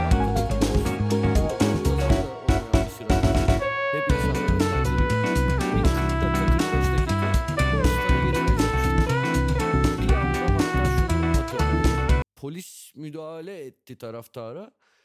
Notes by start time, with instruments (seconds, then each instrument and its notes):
Already playing: fretless electric bass E2
0.00 clean electric guitar A#3 D4 G4, reed electric piano G5
0.11 fretless electric bass G#1, clean electric guitar D#3 A#3 C#4 F#4, reed electric piano G#3 C#4 F#4 A#4 F#5, string section A#4 F#5 G#5 C#6, kick, ride
0.20 reed electric piano G#5
0.25 reed electric piano F#5, muted clean electric guitar stroke
0.36 reed electric piano F5, hi-hat pedal, ride, high conga
0.50 fretless electric bass G#1, reed electric piano C#5, muted clean electric guitar stroke, ride
0.60 reed electric piano G#3 C#4 F#4 G#4 C5, snare, ride
0.74 fretless electric bass G#1, reed electric piano G#4, muted clean electric guitar stroke, kick, snare
0.85 clean electric guitar D#3 A#3 C#4 F#4, muted fretless electric bass stroke, hi-hat pedal, ride, low conga
0.99 fretless electric bass G#2, muted clean electric guitar stroke
1.10 reed electric piano G#3 C#4 F#4 A#4, muted clean electric guitar stroke, ride
1.23 clean electric guitar D#3 A#3 C#4 F#4, high conga, low conga
1.34 fretless electric bass F#1, reed electric piano D#5, muted clean electric guitar stroke, kick, hi-hat pedal, ride
1.49 reed electric piano C5, muted fretless electric bass stroke, ride
1.60 fretless electric bass G#2, clean electric guitar D#3 A#3 C#4 F#4, reed electric piano G#3 C#4 F#4 G#4 C#5, snare, ride
1.74 reed electric piano F#4, muted clean electric guitar stroke, muted fretless electric bass stroke, snare, high conga
1.85 fretless electric bass C#2, reed electric piano A#4, muted clean electric guitar stroke, hi-hat pedal, ride, low conga
1.98 clean electric guitar A#3 C#4 F#4, reed electric piano C#5, snare
2.09 fretless electric bass F#1, clean electric guitar C#4 E4 F#4, reed electric piano C#4 E4 F#4 C#5 E5 F#5, string section E5, kick, snare, low conga
2.48 fretless electric bass F#1, reed electric piano C#4 E4 F#4 C#5 E5 F#5, clean electric guitar C#4 E4 F#4, kick, snare, low conga
2.74 fretless electric bass F#1, reed electric piano C#4 E4 F#4 C#5 E5 F#5, clean electric guitar C#4 E4 F#4, kick, snare, low conga
3.10 fretless electric bass F#1, clean electric guitar C#4 E4 F#4, reed electric piano C#4 E4 F#4 C#5 E5 F#5, kick, snare, low conga
3.23 fretless electric bass F#1, reed electric piano C#4 E4 F#4 C#5 E5 F#5, clean electric guitar C#4 E4 F#4, kick, snare, low conga
3.34 fretless electric bass F#1, clean electric guitar C#4 E4 F#4, reed electric piano C#4 E4 F#4 C#5 E5 F#5, kick, snare, low conga
3.48 fretless electric bass F#1, reed electric piano C#4 E4 F#4 C#5 E5 F#5, clean electric guitar C#4 E4 F#4, kick, snare, low conga
3.61 trumpet C#5, hollow-body jazz guitar C#5
4.09 fretless electric bass C2, reed electric piano F#3 B3 D4 A4, clean electric guitar A3 D4 F#4, trumpet B4, hollow-body jazz guitar B4, kick, crash
4.23 reed electric piano F#3 B3 D4 A4, muted clean electric guitar stroke, high conga, low conga
4.34 clean electric guitar A3 D4 F#4, trumpet B4, hollow-body jazz guitar B4, hi-hat pedal, ride
4.48 fretless electric bass F#2, muted clean electric guitar stroke, kick, ride, high conga
4.59 hollow-body jazz guitar A4, trumpet A4, snare, ride
4.73 fretless electric bass C2, clean electric guitar D4 F#4
4.84 reed electric piano F#3 B3 D4 F#4, hollow-body jazz guitar B4, trumpet B4, muted clean electric guitar stroke, hi-hat pedal, ride, low conga
4.98 muted clean electric guitar stroke, kick, high conga
5.09 fretless electric bass A2, muted clean electric guitar stroke, ride
5.23 reed electric piano F#3 B3 D4 E4, clean electric guitar A3 D4 F#4, snare
5.35 fretless electric bass C2, hi-hat pedal, ride
5.48 ride, high conga
5.58 reed electric piano F#3 B3 D4 F#4, clean electric guitar A3 D4 F#4, trumpet G4, hollow-body jazz guitar G4, snare, ride
5.73 fretless electric bass A1, reed electric piano F#3 B3 D4 A4, muted clean electric guitar stroke
5.84 fretless electric bass C2, reed electric piano E3 G3 D4 F#4, trumpet E4, hollow-body jazz guitar E4, muted clean electric guitar stroke, kick, snare, hi-hat pedal, ride, low conga
5.97 clean electric guitar B3 D4 F#4, snare
6.09 ride
6.23 reed electric piano E3 G3 D4 F#4, muted clean electric guitar stroke, high conga, low conga
6.34 clean electric guitar G3 B3 D4 F#4, hi-hat pedal, ride
6.47 fretless electric bass B1, muted clean electric guitar stroke, kick, high conga
6.59 trumpet F#4, hollow-body jazz guitar F#4, muted fretless electric bass stroke, snare, ride
6.72 fretless electric bass C2, clean electric guitar B3 D4 F#4
6.84 muted clean electric guitar stroke, hi-hat pedal, ride, low conga
6.97 muted clean electric guitar stroke, kick, ride, high conga
7.07 fretless electric bass G2, trumpet E4, hollow-body jazz guitar E4, muted clean electric guitar stroke, ride
7.22 clean electric guitar G3 B3 D4 F#4
7.33 muted clean electric guitar stroke, kick, hi-hat pedal, ride
7.48 ride, high conga
7.57 fretless electric bass C2, clean electric guitar G3 B3 D4 F#4, trumpet D5, hollow-body jazz guitar D5, ride
7.72 reed electric piano E3 G3 D4 A4, muted clean electric guitar stroke
7.82 fretless electric bass B1, hollow-body jazz guitar B4, trumpet B4, muted clean electric guitar stroke, kick, snare, hi-hat pedal, ride, low conga
7.98 clean electric guitar B3 D4 F#4
8.09 fretless electric bass C2, reed electric piano E3 C4 D4 F#4, clean electric guitar E3 A3 C4 F#4, kick, ride
8.22 reed electric piano E3 C4 D4 F#4, muted clean electric guitar stroke, high conga, low conga
8.33 clean electric guitar E3 A3 C4 F#4, hollow-body jazz guitar B4, trumpet B4, hi-hat pedal, ride
8.47 fretless electric bass A1, muted clean electric guitar stroke, kick, ride, high conga
8.56 hollow-body jazz guitar A4, trumpet A4, snare, ride
8.73 fretless electric bass C2, clean electric guitar A3 C4 F#4
8.84 reed electric piano E3 C4 D4 E4, muted clean electric guitar stroke, hi-hat pedal, ride, low conga
8.98 muted clean electric guitar stroke, kick, snare, high conga
9.07 fretless electric bass C3, hollow-body jazz guitar B4, trumpet B4, muted clean electric guitar stroke, ride
9.23 reed electric piano E3 C4 D4 E4, clean electric guitar E3 A3 C4 F#4, snare
9.34 fretless electric bass C2, muted clean electric guitar stroke, hi-hat pedal, ride
9.48 ride, high conga
9.54 trumpet B4, hollow-body jazz guitar B4
9.58 reed electric piano E3 C4 D4 A4, clean electric guitar E3 A3 C4 F#4, trumpet A4, hollow-body jazz guitar A4, ride
9.73 fretless electric bass C2, reed electric piano E3 C4 D4 F#4, muted clean electric guitar stroke
9.84 muted clean electric guitar stroke, kick, snare, hi-hat pedal, ride, low conga
9.98 fretless electric bass A1, clean electric guitar A3 C4 F#4
10.08 fretless electric bass C2, clean electric guitar E3 B3 D4 F#4, trumpet G4, hollow-body jazz guitar G4, kick, ride
10.23 reed electric piano E3 B3 D4 F#5, muted clean electric guitar stroke, high conga
10.34 clean electric guitar E3 B3 D4 F#4, hi-hat pedal, ride
10.48 fretless electric bass G2, kick, high conga
10.58 hollow-body jazz guitar F#4, trumpet F#4, muted fretless electric bass stroke, snare, ride
10.74 fretless electric bass C2, clean electric guitar B3 D4 F#4
10.84 muted clean electric guitar stroke, hi-hat pedal, ride, high conga, low conga
10.97 muted clean electric guitar stroke, kick, ride, high conga
11.08 fretless electric bass E2, trumpet E4, hollow-body jazz guitar E4, muted clean electric guitar stroke, ride
11.23 clean electric guitar E3 B3 D4 F#4
11.34 muted clean electric guitar stroke, kick, hi-hat pedal, ride
11.48 trumpet B4, ride
11.56 fretless electric bass D2, clean electric guitar E3, trumpet A4, hollow-body jazz guitar A4 B4, ride
11.60 clean electric guitar B3 D4 F#4
11.72 reed electric piano E3 B3 D4 E4, muted clean electric guitar stroke
11.84 fretless electric bass C2, muted clean electric guitar stroke, kick, snare, hi-hat pedal, ride, low conga
11.98 clean electric guitar B3 D4 F#4
12.08 fretless electric bass C2, reed electric piano D3 A3 B3 F#4, clean electric guitar A3 D4 F#4, trumpet B4, hollow-body jazz guitar B4, kick, ride